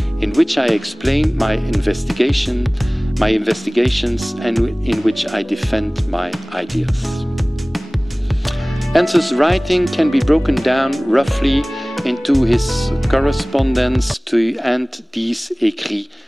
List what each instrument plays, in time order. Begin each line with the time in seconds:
Already playing: tine electric piano B4
0.00 upright bass F#1, tine electric piano A3 C#4 E4 G#4
0.34 closed hi-hat
0.68 snare, closed hi-hat
1.04 upright bass E1, closed hi-hat
1.24 kick, closed hi-hat
1.38 tine electric piano A3 C#4 E4 G#4, closed hi-hat
1.73 kick, closed hi-hat
2.10 snare, closed hi-hat
2.29 kick
2.45 upright bass G1, closed hi-hat
2.66 kick
2.80 upright bass E1, tine electric piano G3 B3 D4 F#4, kick, closed hi-hat
3.17 closed hi-hat
3.50 snare, closed hi-hat
3.85 upright bass G1, kick, closed hi-hat
4.06 closed hi-hat
4.19 tine electric piano G3 B3 D4 F#4, closed hi-hat
4.56 upright bass G1, kick, closed hi-hat
4.92 tine electric piano C#5, snare, closed hi-hat
5.12 tine electric piano D5
5.28 closed hi-hat
5.45 tine electric piano B4
5.63 upright bass F#1, tine electric piano A3 C#4 E4 G#4, kick, closed hi-hat
5.98 kick, closed hi-hat
6.33 snare, closed hi-hat
6.69 upright bass E1, closed hi-hat
6.88 kick, closed hi-hat
7.02 tine electric piano A3 C#4 E4 G#4, closed hi-hat
7.38 kick, closed hi-hat
7.59 closed hi-hat
7.75 snare, closed hi-hat
7.94 kick
8.10 upright bass G1, closed hi-hat
8.30 kick
8.44 upright bass E1, tine electric piano G3 B3 D4 F#4, string section A3 A4, upright piano D5, kick, closed hi-hat
8.81 closed hi-hat
9.00 upright piano E5
9.15 upright piano E5, snare, closed hi-hat
9.50 upright bass G1, upright piano D5, kick, closed hi-hat
9.71 closed hi-hat
9.84 tine electric piano G3 B3 D4 F#4, string section B3 B4, closed hi-hat
10.21 upright bass G1, kick, closed hi-hat
10.57 string section G3 G4, tine electric piano C#5, snare, closed hi-hat
10.77 tine electric piano D5
10.93 closed hi-hat
11.10 tine electric piano B4
11.27 upright bass F#1, string section A3 A4, tine electric piano A3 C#4 E4, kick, closed hi-hat
11.31 tine electric piano G#4, upright piano C#5
11.64 closed hi-hat
11.97 upright piano B4, snare, closed hi-hat
12.34 upright bass E1, closed hi-hat
12.53 upright piano A4, kick, closed hi-hat
12.67 string section G3 G4, tine electric piano A3 C#4 E4 A4, upright piano B4, closed hi-hat
13.03 string section F#3 F#4, kick, closed hi-hat
13.24 upright piano A4
13.40 snare, closed hi-hat
13.59 kick
13.75 upright bass G1, closed hi-hat
13.95 kick
14.09 upright bass E1, tine electric piano G3 B3 D4, kick, closed hi-hat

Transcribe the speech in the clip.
in which I explain my investigation, my investigations, and in which I defend my ideas. Ensor's writing can be broken down roughly into his correspondence to and these écrits,